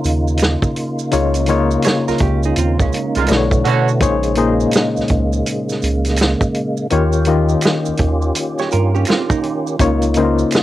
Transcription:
Already playing: reed electric piano C#3 A#3 D#4 F4 C5 C#5 F5, tonewheel organ C#3 A#3 D#4 F4
0.04 analog synth bass D#2, closed hi-hat, maracas
0.28 maracas
0.37 finger snap, closed hi-hat, maracas
0.42 snare
0.62 kick, maracas
0.76 closed hi-hat
0.99 maracas
1.11 analog synth bass C#2, reed electric piano C#3 A#3 D#4 F4 C#5, closed hi-hat, maracas
1.34 closed hi-hat, maracas
1.46 reed electric piano C#3 A#3 D#4 F4, closed hi-hat, maracas
1.50 reed electric piano C#5
1.71 maracas
1.82 hollow-body jazz guitar G#4 C#5, finger snap, closed hi-hat, maracas
1.87 snare
2.08 analog synth bass C#2, hollow-body jazz guitar F4 A#4, snare, maracas
2.18 analog synth bass C#2, kick, closed hi-hat
2.23 hollow-body jazz guitar C#4 G4
2.43 hollow-body jazz guitar D#4 G#4, maracas
2.56 analog synth bass D#2, hollow-body jazz guitar C4 F4, closed hi-hat, maracas
2.79 analog synth bass C#2, hollow-body jazz guitar G#3 C#4, kick, maracas
2.93 closed hi-hat, maracas
3.15 analog synth bass C2, horn section A#2 G#3 F4, closed hi-hat, maracas
3.26 analog synth bass B1, reed electric piano B2 A3 D4 C5, tonewheel organ D3 A3 B3, finger snap, closed hi-hat, maracas
3.30 reed electric piano E4, snare
3.37 reed electric piano C#5
3.51 analog synth bass B1, kick, maracas
3.65 analog synth bass B2, horn section D3 C#4 F#4, closed hi-hat
3.88 maracas
4.00 analog synth bass A#1, reed electric piano A#2 A#3 D#4 G#4 C5 C#5, tonewheel organ C#3 G#3 A#3, kick, closed hi-hat, maracas
4.23 closed hi-hat, maracas
4.35 reed electric piano A#2 A#3 D#4 G#4 C5 D#5, closed hi-hat, maracas
4.60 maracas
4.71 finger snap, closed hi-hat, maracas
4.76 snare
4.97 analog synth bass C#2, snare, maracas
5.08 analog synth bass C#2, kick, closed hi-hat
5.33 maracas
5.46 closed hi-hat, maracas
5.69 snare, maracas
5.82 analog synth bass C#2, closed hi-hat, maracas
6.04 snare, closed hi-hat, maracas
6.16 finger snap, closed hi-hat, maracas
6.21 snare
6.41 kick, maracas
6.54 closed hi-hat
6.77 maracas
6.90 analog synth bass D#2, tonewheel organ D#3 C#4 F4 G4, reed electric piano D#3 A#3 F4 G4 C#5, closed hi-hat, maracas
7.12 maracas
7.25 reed electric piano D#3 A#3 F4 G4 D#5, closed hi-hat, maracas
7.49 maracas
7.61 finger snap, closed hi-hat, maracas
7.66 snare
7.85 analog synth bass D#2, maracas
7.97 analog synth bass D#2, kick, closed hi-hat
8.22 maracas
8.35 closed hi-hat, maracas
8.58 hollow-body jazz guitar G4 C#5, snare, maracas
8.71 analog synth bass G2, hollow-body jazz guitar F4 A#4, closed hi-hat, maracas
8.95 hollow-body jazz guitar C#4 G4, maracas
9.05 hollow-body jazz guitar C4 F4, finger snap, closed hi-hat, maracas
9.10 snare
9.29 hollow-body jazz guitar A#3 D#4, kick, maracas
9.43 closed hi-hat
9.67 maracas
9.79 analog synth bass C#2, tonewheel organ C#3 A#3 D#4, reed electric piano C#3 A#3 D#4 F4 C#5, kick, closed hi-hat, maracas
10.02 closed hi-hat, maracas
10.14 reed electric piano C#3 A#3 D#4 E4, closed hi-hat, maracas
10.18 reed electric piano C5
10.25 reed electric piano F4
10.39 maracas
10.51 finger snap, closed hi-hat, maracas
10.55 snare

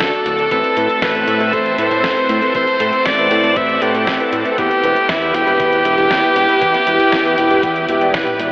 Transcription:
Already playing: string machine F#4 A4 D5, tenor saxophone A4
0.00 analog synth bass D2, kick, snare, closed hi-hat
0.13 closed hi-hat
0.26 analog synth bass D1, closed hi-hat
0.39 closed hi-hat
0.51 analog synth bass A1, string machine A3 C4 E5, electric grand piano C4 E4 A4 B4, tenor saxophone A4, kick, closed hi-hat
0.64 closed hi-hat
0.77 analog synth bass A2, electric grand piano C4 E4 A4 B4, closed hi-hat
0.90 closed hi-hat
1.02 analog synth bass A1, tenor saxophone B4, kick, snare, closed hi-hat
1.15 electric grand piano C4 E4 A4 B4, closed hi-hat
1.28 analog synth bass A2, closed hi-hat
1.40 analog synth bass A2, electric grand piano C4 E4 A4 B4, closed hi-hat
1.53 analog synth bass A1, electric grand piano C4 E4 A4 B4, tenor saxophone C5, kick, closed hi-hat
1.66 closed hi-hat
1.78 analog synth bass A2, electric grand piano C4 E4 A4 B4, tenor saxophone C5, closed hi-hat
1.91 analog synth bass A2, closed hi-hat
2.04 analog synth bass A1, kick, snare, closed hi-hat
2.17 electric grand piano C4 E4 A4 B4, closed hi-hat
2.29 analog synth bass A2, closed hi-hat
2.42 electric grand piano C4 E4 A4 B4, closed hi-hat
2.55 analog synth bass A1, electric grand piano C4 E4 A4 B4, tenor saxophone C5, string machine F#5, kick, closed hi-hat
2.67 closed hi-hat
2.80 analog synth bass A2, electric grand piano C4 E4 A4 B4, closed hi-hat
2.93 closed hi-hat
3.06 analog synth bass A1, tenor saxophone D5, kick, snare, closed hi-hat
3.18 electric grand piano C4 E4 A4 B4, closed hi-hat
3.31 analog synth bass A2, closed hi-hat
3.44 analog synth bass A2, electric grand piano C4 E4 A4 B4, closed hi-hat
3.56 analog synth bass A1, electric grand piano C4 E4 A4 B4, tenor saxophone E5, kick, closed hi-hat
3.69 closed hi-hat
3.82 analog synth bass A2, electric grand piano C4 E4 A4 B4, tenor saxophone G4, closed hi-hat
3.95 analog synth bass A2, closed hi-hat
4.07 analog synth bass A1, kick, snare, closed hi-hat
4.20 electric grand piano C4 E4 A4 B4, closed hi-hat
4.33 analog synth bass A2, closed hi-hat
4.45 electric grand piano C4 E4 A4 B4, closed hi-hat
4.51 tenor saxophone A4
4.58 analog synth bass E2, electric grand piano B3 E4 G4 B4, string machine E4 G4 B4, tenor saxophone G4, kick, closed hi-hat
4.71 closed hi-hat
4.84 analog synth bass E1, electric grand piano B3 E4 G4 B4, closed hi-hat
4.96 closed hi-hat
5.09 analog synth bass E2, tenor saxophone E4, kick, snare, closed hi-hat
5.22 electric grand piano B3 E4 G4 B4, closed hi-hat
5.34 analog synth bass E1, tenor saxophone G4, closed hi-hat
5.47 analog synth bass E1, electric grand piano B3 E4 G4 B4, closed hi-hat
5.60 analog synth bass E2, electric grand piano B3 E4 G4 B4, kick, closed hi-hat
5.73 closed hi-hat
5.85 analog synth bass E1, electric grand piano B3 E4 G4 B4, closed hi-hat
5.98 analog synth bass E1, closed hi-hat
6.11 analog synth bass E2, kick, snare, closed hi-hat
6.23 electric grand piano B3 E4 G4 B4, closed hi-hat
6.36 analog synth bass E1, closed hi-hat
6.49 electric grand piano B3 E4 G4 B4, closed hi-hat
6.62 analog synth bass E2, electric grand piano B3 E4 G4 B4, kick, closed hi-hat
6.74 snare, closed hi-hat
6.87 analog synth bass E1, electric grand piano B3 E4 G4 B4, closed hi-hat
7.00 closed hi-hat
7.12 analog synth bass E2, kick, snare, closed hi-hat
7.25 electric grand piano B3 E4 G4 B4, closed hi-hat
7.38 analog synth bass E1, closed hi-hat
7.51 analog synth bass E1, electric grand piano B3 E4 G4 B4, closed hi-hat
7.63 analog synth bass E2, electric grand piano B3 E4 G4 B4, kick, closed hi-hat
7.76 closed hi-hat
7.89 analog synth bass E1, electric grand piano B3 E4 G4 E5, closed hi-hat
8.01 analog synth bass E1, electric grand piano B3 E4 G4 D5, closed hi-hat
8.14 analog synth bass E2, electric grand piano B3 E4 G4 D5, tenor saxophone B4, kick, snare, closed hi-hat, high tom
8.27 closed hi-hat, high tom
8.39 analog synth bass E1, electric grand piano B3 E4 G4 D5, closed hi-hat

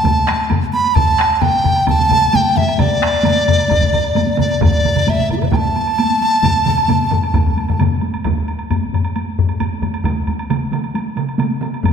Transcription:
Already playing: dizi A5
0.03 taiko, taiko low-mid, taiko mid, taiko high, high woodblock
0.16 taiko high
0.27 taiko rim, taiko high, high woodblock
0.38 taiko high, high woodblock
0.50 taiko low-mid, taiko mid, taiko high, high woodblock
0.61 taiko high
0.72 dizi B5, taiko high, high woodblock
0.84 taiko high, high woodblock
0.94 dizi A5, taiko, taiko low-mid, taiko mid, taiko high, high woodblock
1.07 taiko high
1.18 taiko rim, taiko high, high woodblock
1.20 taiko rim
1.29 taiko high, high woodblock
1.35 dizi A5
1.41 dizi G5, taiko low-mid, taiko mid, taiko high, high woodblock
1.53 taiko high
1.64 taiko low-mid, taiko mid, taiko high, high woodblock
1.75 taiko high, high woodblock
1.87 dizi A5, taiko, taiko low-mid, taiko mid, taiko high, high woodblock
1.98 taiko low-mid, taiko mid, taiko high
2.09 taiko low-mid, taiko mid, taiko high, high woodblock
2.21 taiko high, high woodblock
2.33 dizi G5, taiko low-mid, taiko mid, taiko high, high woodblock
2.44 taiko high
2.56 dizi E5, taiko low-mid, taiko mid, taiko high, high woodblock
2.67 taiko high, high woodblock
2.78 dizi D5, taiko, taiko low-mid, taiko mid, taiko high, high woodblock
2.90 taiko high
3.00 taiko rim, taiko high, high woodblock
3.12 taiko high, high woodblock
3.23 taiko low-mid, taiko mid, taiko high, high woodblock
3.34 taiko high
3.46 taiko low-mid, taiko mid, taiko high, high woodblock
3.58 taiko high, high woodblock
3.68 taiko, taiko low-mid, taiko mid, taiko high, high woodblock
3.80 taiko low-mid, taiko mid, taiko high
3.92 taiko low-mid, taiko mid, high woodblock
4.04 taiko high, high woodblock
4.15 taiko low-mid, taiko mid, taiko high, high woodblock
4.26 taiko high
4.38 dizi D5, taiko low-mid, taiko mid, taiko high, high woodblock
4.51 taiko high, high woodblock
4.61 dizi D5, taiko, taiko low-mid, taiko mid, taiko high, high woodblock
4.74 taiko high
4.84 taiko low-mid, taiko mid, taiko high, high woodblock
4.96 taiko low-mid, taiko mid, high woodblock
5.07 dizi E5, taiko low-mid, taiko mid, taiko high, high woodblock
5.18 taiko low-mid, taiko mid, taiko high
5.29 dizi E4, taiko low-mid, taiko mid, taiko high, high woodblock
5.37 dizi G4 A4
5.42 dizi B4 D5, taiko low-mid, taiko mid, taiko high, high woodblock
5.49 dizi E5 G5, taiko, taiko mid
5.53 dizi A5, taiko low-mid, taiko high, high woodblock
5.65 taiko high
5.76 taiko high, high woodblock
5.87 taiko high, high woodblock
5.99 taiko high, high woodblock
6.10 taiko high
6.21 taiko high, high woodblock
6.32 taiko high, high woodblock
6.43 taiko, taiko low-mid, taiko mid, taiko high, high woodblock
6.55 taiko high
6.66 taiko low-mid, taiko mid, taiko high, high woodblock
6.77 taiko high, high woodblock
6.88 taiko low-mid, taiko mid, taiko high, high woodblock
7.00 taiko high
7.11 taiko low-mid, taiko mid, taiko high, high woodblock
7.23 taiko high, high woodblock
7.34 taiko, taiko low-mid, taiko mid, taiko high, high woodblock
7.45 taiko low-mid, taiko mid, taiko high
7.57 taiko high, high woodblock
7.68 taiko low-mid, taiko mid, taiko high, high woodblock
7.79 taiko low-mid, taiko mid, taiko high, high woodblock
7.90 taiko high
8.01 taiko high, high woodblock
8.13 taiko high, high woodblock
8.24 taiko, taiko low-mid, taiko high, high woodblock
8.36 taiko high
8.47 taiko high, high woodblock
8.58 taiko high, high woodblock
8.70 taiko low-mid, taiko high, high woodblock
8.82 taiko high
8.93 taiko low-mid, taiko high, high woodblock
9.05 taiko high, high woodblock
9.16 taiko high, high woodblock
9.39 taiko low-mid
9.49 taiko high, high woodblock
9.60 taiko low-mid, taiko high, high woodblock
9.72 taiko high
9.82 taiko low-mid, taiko high, high woodblock
9.94 taiko high, high woodblock
10.04 taiko, taiko mid, taiko high, high woodblock
10.16 taiko high
10.27 taiko, taiko high, high woodblock
10.39 taiko high, high woodblock
10.50 taiko mid, taiko high, high woodblock
10.61 taiko high
10.72 taiko mid, taiko high, high woodblock
10.84 high woodblock
10.94 taiko high, high woodblock
11.16 taiko mid, taiko high, high woodblock
11.28 taiko high, high woodblock
11.38 taiko mid, taiko high, high woodblock
11.51 taiko high
11.61 taiko mid, high woodblock
11.72 taiko high, high woodblock
11.83 taiko, taiko low-mid, taiko high, high woodblock

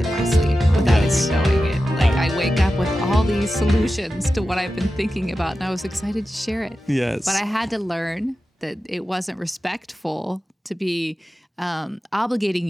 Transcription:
0.04 analog polysynth F4 A4 C5 E5, muted clean electric guitar stroke, closed hi-hat, tambourine
0.11 analog polysynth F5
0.18 fretless electric bass A#1, clean electric guitar A#3, closed hi-hat
0.32 fretless electric bass D2, clean electric guitar A3, kick, closed hi-hat, high tom, tambourine
0.47 closed hi-hat
0.60 fretless electric bass C#2, muted clean electric guitar stroke, mid tom, open hi-hat, tambourine
0.74 clean electric guitar A3, closed hi-hat, floor tom, tambourine
0.88 fretless electric bass C2, clean electric guitar C4, analog polysynth D#4 G4 A#4 D5, kick, crash, tambourine
1.16 muted clean electric guitar stroke, closed hi-hat, tambourine
1.30 fretless electric bass D#2, clean electric guitar D#4, horn section D#4 G4 C5, closed hi-hat, tambourine
1.44 fretless electric bass D#2, clean electric guitar G4, horn section A#4 C5 D#5, kick, snare, closed hi-hat, tambourine
1.59 horn section D#4 G4 C5
1.72 fretless electric bass C2, muted clean electric guitar stroke, closed hi-hat, tambourine
1.87 clean electric guitar D#4, horn section D#4 G4 C5, closed hi-hat, tambourine
2.00 clean electric guitar C4, horn section D#4 G4 A#4, kick, closed hi-hat, tambourine
2.14 fretless electric bass C3, muted clean electric guitar stroke, closed hi-hat
2.29 analog polysynth D#4 G4 A#4 D5, closed hi-hat, tambourine
2.43 fretless electric bass C2, clean electric guitar A#3, closed hi-hat
2.56 muted clean electric guitar stroke, kick, snare, closed hi-hat, tambourine
2.71 fretless electric bass C2
2.85 fretless electric bass A#1, clean electric guitar D4, analog polysynth F4 A4 C5 D5, closed hi-hat, tambourine
2.98 fretless electric bass B1, clean electric guitar C4, closed hi-hat
3.12 fretless electric bass A#1, clean electric guitar A#3, kick, closed hi-hat, tambourine
3.27 tambourine
3.40 muted clean electric guitar stroke, closed hi-hat, tambourine
3.54 fretless electric bass D2, clean electric guitar C4, closed hi-hat
3.68 fretless electric bass A#2, clean electric guitar F4, kick, snare, closed hi-hat, tambourine
3.83 muted clean electric guitar stroke
3.97 closed hi-hat, tambourine
4.10 fretless electric bass A#1, clean electric guitar D4, closed hi-hat, tambourine
4.24 clean electric guitar C4, kick, closed hi-hat, tambourine
4.39 fretless electric bass A#2, closed hi-hat
4.52 analog polysynth F4 A4 C5 D5, muted clean electric guitar stroke, closed hi-hat, tambourine
4.66 fretless electric bass A#1, clean electric guitar A#3, closed hi-hat
4.80 fretless electric bass D2, clean electric guitar A3, kick, snare, closed hi-hat, tambourine
5.08 fretless electric bass C#2, muted clean electric guitar stroke, closed hi-hat, tambourine
5.22 clean electric guitar A3, closed hi-hat, tambourine
5.36 fretless electric bass C2, clean electric guitar C4, analog polysynth D#4 G4 A#4 C5, kick, closed hi-hat, tambourine
5.44 analog polysynth D5
5.51 tambourine
5.64 muted clean electric guitar stroke, closed hi-hat, tambourine
5.78 fretless electric bass D#2, clean electric guitar D#4, horn section D#4 G4 C5, closed hi-hat
5.92 fretless electric bass D#2, clean electric guitar G4, horn section A#4 C5 D#5, kick, snare, closed hi-hat, tambourine
6.07 horn section D#4 G4 C5
6.20 fretless electric bass C2, muted clean electric guitar stroke, closed hi-hat, tambourine
6.34 clean electric guitar D#4, horn section D#4 G4 C5, closed hi-hat
6.49 clean electric guitar C4, horn section D#4 G4 A#4, muted fretless electric bass stroke, kick, closed hi-hat, tambourine
6.62 fretless electric bass C3, muted clean electric guitar stroke, closed hi-hat
6.76 analog polysynth D#4 G4 A#4 D5, closed hi-hat, tambourine
6.91 fretless electric bass C2, clean electric guitar A#3, closed hi-hat
7.05 muted clean electric guitar stroke, kick, snare, closed hi-hat, tambourine
7.19 fretless electric bass C2
7.33 fretless electric bass A#1, clean electric guitar D4, analog polysynth F4 A4 C5 C#5, closed hi-hat, tambourine
7.40 analog polysynth D5
7.47 fretless electric bass B1, clean electric guitar C4, closed hi-hat
7.60 fretless electric bass A#1, clean electric guitar A#3, kick, closed hi-hat, tambourine
7.75 closed hi-hat
7.89 muted clean electric guitar stroke, closed hi-hat, tambourine
8.03 fretless electric bass D2, clean electric guitar C4, closed hi-hat
8.17 fretless electric bass A#2, clean electric guitar F4, kick, snare, closed hi-hat, tambourine
8.31 muted clean electric guitar stroke, closed hi-hat
8.45 closed hi-hat, tambourine
8.59 fretless electric bass A#1, clean electric guitar D4, closed hi-hat, tambourine
8.73 fretless electric bass A#2, clean electric guitar C4, kick, closed hi-hat, tambourine
8.87 closed hi-hat
9.01 fretless electric bass A#2, analog polysynth F4 A4 C5 F5, muted clean electric guitar stroke, closed hi-hat, tambourine
9.15 fretless electric bass A#1, clean electric guitar A#3, closed hi-hat
9.29 clean electric guitar A3, kick, closed hi-hat, high tom, tambourine
9.43 fretless electric bass C#2, closed hi-hat, mid tom
9.57 fretless electric bass C2, muted clean electric guitar stroke, mid tom, open hi-hat, tambourine
9.71 fretless electric bass B1, clean electric guitar A3, closed hi-hat, floor tom

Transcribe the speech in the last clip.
in my sleep without Yes. even knowing it. Like I- I, wake up with all these solutions to what I've been thinking about, and I was excited to share it. Yes. But I had to learn that it wasn't respectful to be um, obligating